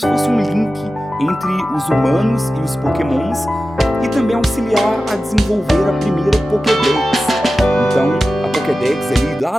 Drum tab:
HH |------------|------------|x-x-x-x-x-x-|x-x-x-------|
SD |------------|------------|------r-----|----r-oo-ooo|
BD |------------|------------|o---o-----o-|o---o-------|

HH |x-x-x-x-x-x-|
SD |------r-----|
BD |o---o-----o-|